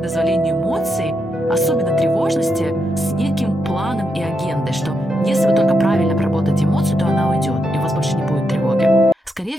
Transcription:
Already playing: E2 B2 F#3 A3 B3 D4 A4 D5
0.11 F#3 E4 E5
0.26 A3
0.43 B3
0.58 A3
0.72 D2 F#4 F#5
0.89 A2
1.03 D3
1.18 A3
1.33 B3 B4
1.47 A3
1.61 D3 C#4 C#5
1.76 A2
1.89 D3 E4 E5
2.04 A3
2.18 B3
2.33 A3
2.46 G2 F4 F5
2.62 G3
2.75 D3
2.90 A3
3.05 C4
3.18 D4
3.33 C4
3.48 A3
3.64 C4 G4 G5
3.79 D4
3.93 C4
4.09 A3
4.23 F2 A4 A5
4.38 C3
4.51 D3
4.68 G3
4.81 C4 D4 D5
4.96 G3
5.09 D3 C4 C5
5.22 C3
5.36 D3 E4 E5
5.52 G3
5.67 C4
5.79 G3
5.92 G2 F4 F5
6.06 G3
6.20 D3
6.36 A3
6.50 C4
6.64 D4
6.78 C4
6.92 A3
7.05 C4 G4 G5
7.20 D4
7.34 C4
7.49 A3
7.63 F2 A4 A5
7.79 C3
7.94 D3
8.07 G3
8.20 C4 D4 D5
8.34 G3
8.50 D3 C4 C5
8.65 C3
8.78 D3 E4 E5
8.92 G3
9.07 C4

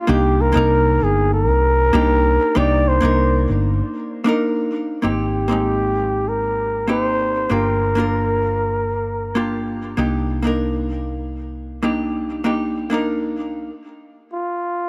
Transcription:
Already playing: F4
0.07 C2 A#3 D4 D#4 G4
0.41 A#4
0.52 C2 A#3 D4 D#4
0.57 A#4
1.01 G1 G#4
1.34 A#4
1.48 C2
1.93 C2 A#3 D4 D#4 G4
2.55 C2 A#3 D4 D#4 G4 D5
2.88 C5
3.01 C2 A#3 D4 D#4
3.05 A#4
3.49 G1
4.24 A#3 D4 D#4
4.29 A#4
5.02 G#1 A#3 C4 D#4 G4
5.48 A#3 C4 D#4
5.52 G#3
6.29 A#4
6.87 A#3 C4 D#4 G4 C5
7.49 G1 A#3 D4 F4 G4 A#4
7.95 A#3 D4 F4
8.00 A#4
9.35 A#3 D4 F4 G4
9.97 C2 A#3 D4 D#4 G4
10.42 A#3 D4 D#4
10.47 A#4
11.82 A#3 D4 D#4 G4
12.44 A#3 D4 D#4 G4
12.90 A#3 D4 D#4
12.94 A#4
14.33 F4

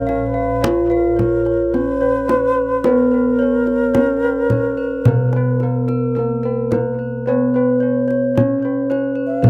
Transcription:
Already playing: A#1 C#4 A#4 F5
0.07 C#5 F5, kendang slap
0.26 B4
0.34 F5
0.61 F4 C#5 F5, kendang low
0.90 B4 F5, kendang slap
0.95 A#4
1.16 C#5, kendang slap, kendang low
1.45 C#5, kendang slap
1.74 B3 C#4 B4 C#5, kendang slap
2.01 B4 C#5
2.28 B4 C#5, kendang high
2.55 B4
2.83 B3 A#4 B4 C#5, kendang high
3.11 B4
3.39 C#5
3.66 C#5, kendang slap
3.94 B3 C#4 C#5, kendang high, kendang low
4.23 B4 C#5
4.50 B4 C#5, kendang slap, kendang low
4.77 B4
5.05 B2 B3 A#4 B4, kendang low
5.33 B4, kendang slap
5.60 A#4, kendang slap
5.88 A#4, kendang slap
6.15 A#3 B3 A#4, kendang slap
6.43 A#4 B4
6.71 A#4 B4, kendang high, kendang low
6.99 B4
7.26 B3 B4 C#5
7.54 B4
7.80 C#5
8.08 C#5, kendang slap
8.36 B3 C#4 C#5, kendang high, kendang low
8.62 B4 C#5
8.90 B4 C#5, kendang slap
9.15 B4
9.27 F5
9.43 B2 B3 A#4 B4, kendang low

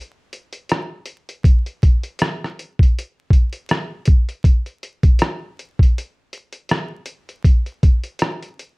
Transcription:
0.33 closed hi-hat
0.53 closed hi-hat
0.69 cross-stick, closed hi-hat
1.06 closed hi-hat
1.29 closed hi-hat
1.44 kick, closed hi-hat
1.66 closed hi-hat
1.83 kick, closed hi-hat
2.03 closed hi-hat
2.19 cross-stick, closed hi-hat
2.44 cross-stick
2.59 closed hi-hat
2.79 kick, closed hi-hat
2.99 closed hi-hat
3.30 kick, closed hi-hat
3.53 closed hi-hat
3.69 cross-stick, closed hi-hat
4.05 kick, closed hi-hat
4.29 closed hi-hat
4.44 kick, closed hi-hat
4.66 closed hi-hat
4.83 closed hi-hat
5.03 kick, closed hi-hat
5.19 cross-stick, closed hi-hat
5.59 closed hi-hat
5.79 kick, closed hi-hat
5.98 closed hi-hat
6.33 closed hi-hat
6.53 closed hi-hat
6.69 cross-stick, closed hi-hat
7.06 closed hi-hat
7.29 closed hi-hat
7.44 kick, closed hi-hat
7.66 closed hi-hat
7.83 kick, closed hi-hat
8.04 closed hi-hat
8.19 cross-stick, closed hi-hat
8.42 closed hi-hat
8.59 closed hi-hat

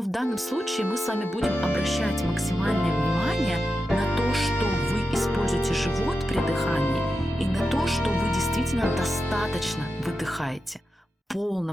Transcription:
0.22 C4 F4 A4
1.41 D2 D3 F3 C4 D4 F4 A4 D5
2.25 A1
2.66 C4 F4 A4 C5 E5
2.74 F5
3.89 G1 G2 F3 A#3 D4 F4 G4 A#4 D5
3.97 G4
4.72 F1
5.13 A#3 D4 F4 G4 A4
5.21 A#4
6.36 G1 G2 D3 A#3 C4 D4 E4 G4 C5
6.43 E3 E4
7.19 E1
7.58 A#3 E4 G4 A#4 D5
7.63 E4
8.82 F1 D#3 A3 C4 D#4 F4 A4 C5
9.65 A1
10.06 A3 D#4 F4 A4

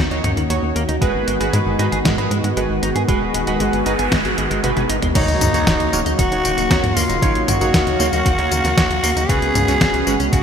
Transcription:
Already playing: D#3 A#3 C#4 F#4
0.11 D#2 D#4 F#4 C#5, closed hi-hat
0.24 D#2 D#3, closed hi-hat, mid tom
0.37 D#2 D#3, closed hi-hat
0.50 D#2 D#3 D#4 F#4 C#5, closed hi-hat
0.63 D#2
0.76 D#2 A#3, closed hi-hat
0.89 D#2 D#4, closed hi-hat
1.01 G#1 G#3 B3 F#4 G#4 B4, kick, closed hi-hat
1.14 G#1
1.27 G#1 G#3, closed hi-hat
1.40 G#1 G#3 F#4 G#4 B4, closed hi-hat
1.53 G#2 G#3, closed hi-hat, mid tom
1.66 G#1
1.79 G#2 D#4 F#4 G#4 B4, closed hi-hat
1.92 G#1 G#4, closed hi-hat
2.05 G#2 G#3, kick, snare, closed hi-hat
2.18 G#2 F#4 G#4 B4, closed hi-hat
2.31 G#2 G#3, closed hi-hat
2.44 G#2 G#3, closed hi-hat
2.57 G#1 G#3 F#4 G#4 B4, closed hi-hat
2.70 G#1
2.82 G#1 D#4, closed hi-hat
2.95 G#2 G#4, closed hi-hat
3.08 D#1 G#3 F#4 G#4 B4, kick, closed hi-hat, noise sweep
3.21 D#1
3.34 D#1 G#3, closed hi-hat
3.47 D#1 G#3 F#4 G#4 B4, closed hi-hat
3.60 G#1 G#3, closed hi-hat
3.73 G#1, closed hi-hat
3.86 G#1 D#4 F#4 G#4 B4, closed hi-hat
3.99 G#1 G#4, closed hi-hat
4.12 G#1 G#3, kick, snare, closed hi-hat
4.25 G#1 F#4 G#4 B4, closed hi-hat
4.38 G#1 G#3, closed hi-hat
4.51 G#1 G#3, closed hi-hat
4.63 G#1 G#3 F#4 G#4 B4, closed hi-hat, high tom
4.77 G#1 F#4 G#4 B4, closed hi-hat, high tom
4.89 G#1 D#4, closed hi-hat
5.02 G#1 G#3, closed hi-hat, mid tom
5.15 D#2 C#3 D#3 F#3 A#3 D#4 F#4 C#5, kick, closed hi-hat, crash, tambourine, impact
5.28 D#2, closed hi-hat
5.41 D#2 D#3, closed hi-hat, mid tom, tambourine
5.54 D#2 D#3 D#4 F#4 C#5, closed hi-hat, tambourine
5.67 D#1 D#3, kick, snare, closed hi-hat, tambourine
5.80 D#2, closed hi-hat
5.93 D#1 A#3 D#4 F#4 C#5, tambourine
6.06 D#2 D#4, closed hi-hat, tambourine
6.19 D#1 D#3 F#4, kick, closed hi-hat, tambourine
6.32 D#1 D#4 F#4 C#5, closed hi-hat
6.45 D#1 D#3, closed hi-hat, tambourine
6.58 D#1 D#3, closed hi-hat, tambourine
6.70 D#2 D#3 D#4 F#4 C#5, kick, snare, closed hi-hat, tambourine
6.83 D#2, closed hi-hat, mid tom
6.96 D#2 A#3 F4, open hi-hat, tambourine
7.09 D#1 D#4, closed hi-hat, tambourine
7.22 A#1 D#3 D#4 F#4 C#5 F5, kick, closed hi-hat, tambourine
7.35 A#1, closed hi-hat
7.48 A#1 D#3 F#4, closed hi-hat, mid tom, tambourine
7.61 A#1 D#3 D#4 F#4 C#5, closed hi-hat, tambourine
7.74 D#2 D#3, kick, snare, closed hi-hat, tambourine
7.87 D#2, closed hi-hat
8.00 D#2 A#3 D#4 F#4 C#5, tambourine
8.13 D#2 D#4, closed hi-hat, tambourine
8.26 D#2 D#3, kick, closed hi-hat, tambourine
8.39 D#2 D#4 F#4 C#5, closed hi-hat
8.51 D#2 D#3, closed hi-hat, tambourine
8.64 D#2 D#3, snare, closed hi-hat, tambourine
8.77 D#2 D#3 D#4 F#4 C#5, kick, snare, closed hi-hat, tambourine
8.90 D#2, closed hi-hat
9.03 D#2 A#3, open hi-hat, tambourine
9.16 D#2 D#4, closed hi-hat, tambourine
9.29 C#2 C#3 G#3 B3 C#4 F#4 G#4 B4, kick, closed hi-hat, tambourine
9.42 C#2, closed hi-hat
9.55 C#2 C#3, closed hi-hat, mid tom, tambourine
9.68 C#2 C#3 C#4 F#4 B4, closed hi-hat, tambourine
9.81 G#1 C#3, kick, snare, closed hi-hat, tambourine
9.94 C#2, closed hi-hat
10.07 G#1 G#3 C#4 F#4 B4, tambourine
10.20 C#2 C#4, closed hi-hat, tambourine
10.33 G#1 C#3 F#4, kick, closed hi-hat, tambourine

